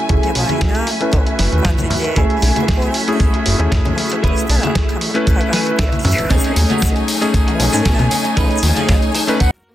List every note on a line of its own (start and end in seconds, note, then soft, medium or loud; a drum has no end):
0.00 9.51 A3 medium
0.00 6.26 F#4 medium
0.00 6.27 E5 medium
0.00 2.13 G#5 medium
0.09 0.18 F#1 loud
0.09 0.29 A3 loud
0.09 0.97 A3 medium
0.09 0.98 C#4 medium
0.09 0.29 E4 loud
0.09 0.30 G#4 loud
0.09 kick loud
0.09 closed hi-hat medium
0.23 closed hi-hat soft
0.35 0.44 B1 medium
0.35 open hi-hat loud
0.48 0.81 A3 medium
0.48 0.81 E4 medium
0.48 0.81 G#4 medium
0.48 closed hi-hat soft
0.48 high conga medium
0.61 kick loud
0.61 snare loud
0.61 closed hi-hat medium
0.75 closed hi-hat soft
0.87 open hi-hat medium
1.00 2.13 A3 medium
1.00 2.14 C#4 medium
1.00 2.14 E4 medium
1.00 2.14 B4 loud
1.00 closed hi-hat soft
1.13 kick loud
1.13 closed hi-hat medium
1.26 muted clean electric guitar stroke loud
1.26 closed hi-hat soft
1.39 1.48 F#1 medium
1.39 snare medium
1.39 open hi-hat loud
1.52 1.60 D#2 medium
1.52 closed hi-hat soft
1.64 1.74 F#2 medium
1.64 muted clean electric guitar stroke medium
1.64 kick loud
1.64 snare loud
1.64 closed hi-hat medium
1.78 1.86 F#2 loud
1.78 muted clean electric guitar stroke soft
1.78 closed hi-hat soft
1.78 high conga medium
1.90 open hi-hat medium
1.90 low conga medium
2.04 muted clean electric guitar stroke medium
2.04 closed hi-hat soft
2.16 2.25 F#1 medium
2.16 2.36 A3 loud
2.16 3.04 A3 medium
2.16 3.05 C#4 medium
2.16 2.36 E4 loud
2.16 3.05 E4 medium
2.16 2.37 G#4 loud
2.16 3.05 G#5 medium
2.16 kick loud
2.16 closed hi-hat medium
2.30 closed hi-hat soft
2.42 2.51 B1 medium
2.42 open hi-hat loud
2.55 2.88 A3 medium
2.55 2.88 E4 medium
2.55 2.88 G#4 medium
2.55 closed hi-hat soft
2.55 high conga medium
2.68 kick loud
2.68 snare loud
2.68 closed hi-hat medium
2.82 closed hi-hat soft
2.94 open hi-hat loud
3.07 3.56 A3 medium
3.07 3.56 C#4 medium
3.07 3.56 E4 medium
3.07 3.57 G#4 loud
3.07 closed hi-hat soft
3.19 muted clean electric guitar stroke soft
3.19 kick loud
3.19 closed hi-hat medium
3.33 muted clean electric guitar stroke loud
3.33 closed hi-hat soft
3.45 3.55 F#1 medium
3.45 muted clean electric guitar stroke soft
3.45 open hi-hat loud
3.59 3.67 D#2 medium
3.59 4.20 A3 medium
3.59 4.20 C#4 medium
3.59 4.21 E4 medium
3.59 4.21 G#4 medium
3.59 closed hi-hat soft
3.71 3.81 F#2 medium
3.71 muted clean electric guitar stroke medium
3.71 kick loud
3.71 snare loud
3.71 closed hi-hat medium
3.85 3.93 F#2 loud
3.85 muted clean electric guitar stroke soft
3.85 closed hi-hat soft
3.85 high conga medium
3.98 open hi-hat medium
4.11 muted clean electric guitar stroke medium
4.11 closed hi-hat soft
4.23 4.32 F#1 loud
4.23 5.11 A3 medium
4.23 4.43 A3 loud
4.23 5.11 C#4 medium
4.23 4.43 E4 loud
4.23 5.12 E4 medium
4.23 5.12 G#4 medium
4.23 4.44 B4 loud
4.23 kick loud
4.23 closed hi-hat medium
4.38 closed hi-hat soft
4.49 4.58 B1 medium
4.49 open hi-hat loud
4.62 4.95 A3 medium
4.62 4.95 E4 medium
4.62 4.95 G#4 medium
4.62 closed hi-hat soft
4.62 high conga medium
4.75 kick loud
4.75 snare loud
4.75 closed hi-hat medium
4.89 closed hi-hat soft
5.01 open hi-hat medium
5.14 6.27 A3 medium
5.14 6.27 C#4 medium
5.14 6.28 E4 medium
5.14 6.28 B4 loud
5.14 closed hi-hat soft
5.26 muted clean electric guitar stroke soft
5.26 kick loud
5.26 closed hi-hat medium
5.40 muted clean electric guitar stroke loud
5.40 closed hi-hat soft
5.52 5.77 G#5 medium
5.52 muted clean electric guitar stroke soft
5.52 snare medium
5.52 open hi-hat loud
5.67 closed hi-hat soft
5.78 6.03 E5 medium
5.78 muted clean electric guitar stroke medium
5.78 kick loud
5.78 snare loud
5.78 closed hi-hat medium
5.92 muted clean electric guitar stroke soft
5.92 closed hi-hat soft
5.92 high conga medium
6.04 6.13 F#2 loud
6.04 6.29 E5 medium
6.04 open hi-hat medium
6.04 low conga medium
6.17 muted clean electric guitar stroke medium
6.17 closed hi-hat soft
6.29 6.39 B1 loud
6.29 7.18 A3 medium
6.29 6.50 A3 loud
6.29 7.18 C#4 medium
6.29 6.50 C#4 loud
6.29 6.50 D#4 loud
6.29 7.19 D#4 medium
6.29 9.51 D#4 medium
6.29 6.50 G#4 loud
6.29 7.19 G#4 medium
6.29 9.51 C#5 medium
6.29 9.51 G#5 medium
6.29 kick loud
6.29 closed hi-hat medium
6.29 tambourine soft
6.44 closed hi-hat soft
6.44 tambourine soft
6.56 6.65 D#2 medium
6.56 open hi-hat loud
6.56 tambourine medium
6.69 7.02 A3 medium
6.69 7.02 C#4 medium
6.69 7.02 D#4 medium
6.69 7.02 F#4 medium
6.69 closed hi-hat soft
6.69 tambourine soft
6.69 high conga medium
6.82 kick loud
6.82 snare loud
6.82 closed hi-hat medium
6.82 tambourine medium
6.96 closed hi-hat soft
6.96 tambourine soft
7.08 open hi-hat medium
7.08 tambourine medium
7.21 7.70 A3 medium
7.21 7.70 C#4 medium
7.21 7.70 D#4 medium
7.21 7.70 G#4 loud
7.21 closed hi-hat soft
7.21 tambourine soft
7.33 muted clean electric guitar stroke soft
7.33 kick loud
7.33 closed hi-hat medium
7.33 tambourine soft
7.47 muted clean electric guitar stroke loud
7.47 closed hi-hat soft
7.47 tambourine soft
7.59 7.69 B1 medium
7.59 muted clean electric guitar stroke soft
7.59 open hi-hat loud
7.59 tambourine medium
7.72 7.81 G#2 medium
7.72 8.34 A3 medium
7.72 8.34 C#4 medium
7.72 8.34 D#4 medium
7.72 8.35 G#5 medium
7.72 closed hi-hat soft
7.72 tambourine soft
7.85 7.94 B2 medium
7.85 muted clean electric guitar stroke medium
7.85 kick loud
7.85 snare loud
7.85 closed hi-hat medium
7.85 tambourine medium
7.98 8.07 B2 loud
7.98 muted clean electric guitar stroke soft
7.98 closed hi-hat soft
7.98 tambourine soft
7.98 high conga medium
8.11 open hi-hat medium
8.11 tambourine medium
8.24 muted clean electric guitar stroke medium
8.24 closed hi-hat soft
8.24 tambourine soft
8.36 8.46 B1 medium
8.36 9.25 A3 medium
8.36 8.57 A3 loud
8.36 9.25 C#4 medium
8.36 8.57 C#4 loud
8.36 9.25 D#4 medium
8.36 8.57 D#4 medium
8.36 9.26 G#4 medium
8.36 8.57 B4 loud
8.36 kick loud
8.36 closed hi-hat medium
8.36 tambourine medium
8.51 closed hi-hat soft
8.51 tambourine soft
8.63 8.72 D#2 medium
8.63 open hi-hat loud
8.63 tambourine medium
8.76 9.08 A3 medium
8.76 9.09 C#4 medium
8.76 9.09 D#4 medium
8.76 9.09 G#4 medium
8.76 closed hi-hat soft
8.76 tambourine soft
8.76 high conga medium
8.89 kick loud
8.89 snare loud
8.89 closed hi-hat medium
8.89 tambourine soft
9.02 closed hi-hat soft
9.02 tambourine soft
9.14 9.39 A5 medium
9.14 open hi-hat medium
9.14 tambourine medium
9.27 9.51 A3 medium
9.27 9.51 C#4 medium
9.27 9.51 D#4 medium
9.27 9.51 B4 loud
9.27 closed hi-hat soft
9.27 tambourine soft
9.40 9.51 F#5 medium
9.40 muted clean electric guitar stroke soft
9.40 kick loud
9.40 closed hi-hat medium
9.40 tambourine soft